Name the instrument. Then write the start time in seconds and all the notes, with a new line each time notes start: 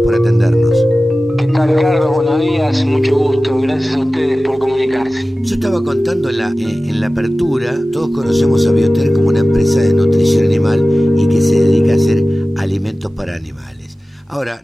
marimba
Already playing: F4
0.13 A#2
0.32 D4
0.52 A#4
0.71 C5
0.91 A#4
1.11 D4
1.30 C3
1.49 D#4
1.68 A#4
1.88 C5
2.09 A#4
2.28 D#4
2.48 G#2
2.68 C4
2.87 G4
3.07 G#4
3.29 G4
3.50 C4
3.71 D#3
3.92 C4
4.15 G4
4.38 G#4
4.61 G4
4.86 C4
5.11 G2
5.37 A#3
5.61 F4
5.87 G4
6.13 F4
6.38 A#3
6.65 D3
6.89 A#3
7.16 F4
7.44 G4
7.70 F4
7.97 A#3
8.23 G2 D3 A#3 D4 G4 A#4
8.30 G2 D3 A#3 D4 G4 A#4
8.38 G2 D3 A#3 D4 G4 A#4
8.45 A#3 D4 G4 A#4
8.49 G2 D3
8.53 A#3 D4 G4 A#4
8.58 G2 D3 A#4
8.64 D3 A#3 D4 G4
8.68 G2 G4 A#4
8.72 A#3 D4
8.76 G2 D3 A#3 G4 A#4
8.82 D3 D4 G4 A#4
8.87 G2 A#3 D4
8.92 D3 A#3 G4 A#4
8.98 G2 D4 G4 A#4
9.03 D3 A#3
9.07 G2 A#3 D4 G4 A#4
9.13 G2 D3 D4 A#4
9.18 D3 A#3 G4
9.22 G2 D4 A#4
9.27 A#3 D4 G4 A#4
9.31 G2 D3 A#3 G4
9.38 D3 D4 A#4
9.42 G2 A#3 G4
9.46 D3 A#3 D4 G4 A#4
9.51 G2 D4 A#4
9.58 G2 D3 A#3 G4 A#4
9.63 D4 G4
9.67 D3 A#3 A#4
9.71 G2 A#3 D4 G4 A#4
9.76 D3
9.80 G2 A#3 D4 G4 A#4
9.85 G2 D3
9.89 A#3 D4 G4 A#4
9.93 G2 D3 D4 G4
9.98 A#3 A#4
10.02 G2 D3 D4 G4 A#4
10.06 A#3
10.11 D3 A#3 D4 G4 A#4
10.15 G2
10.19 D3 A#3 D4 G4 A#4
10.24 G2 D3 A#4
10.30 G2 A#3 D4 G4
10.35 D3 A#3 D4 G4 A#4
10.42 G2 D3 A#3 G4 A#4
10.47 G2 D4 A#4
10.52 D3 A#3 G4
10.56 A#3 D4 A#4
10.61 G2 D3 G4 A#4
10.65 G2 A#3 D4 G4
10.71 D3 D4 A#4
10.76 G2 A#3 G4 A#4
10.80 D3 D4 G4
10.84 A#3 A#4
10.88 G2 D3 A#3 D4 G4
10.95 D3 A#4
10.99 G2 A#3 D4 G4
11.03 D3 A#3 D4 G4 A#4
11.08 G2 A#4
11.14 G2 D3 A#3 D4 G4 A#4
11.22 D3 A#3 D4 G4 A#4
11.29 G2 A#3 D4 G4
11.33 D3 A#3 A#4
11.38 G2 D3 D4 G4 A#4
11.44 G2 A#3 D4 G4
11.49 D3 A#4
11.53 G2 A#3 D4 G4 A#4
11.60 D3 A#3 G4 A#4
11.64 G2 D4
11.69 D3 A#3 D4 G4 A#4
11.74 G2 D3 A#3
11.79 G2 D4 G4 A#4
11.84 D3 A#3 D4 G4 A#4
11.92 G2 D3 A#3 A#4
11.96 D4 G4
12.01 G2 D3 A#3 D4 G4 A#4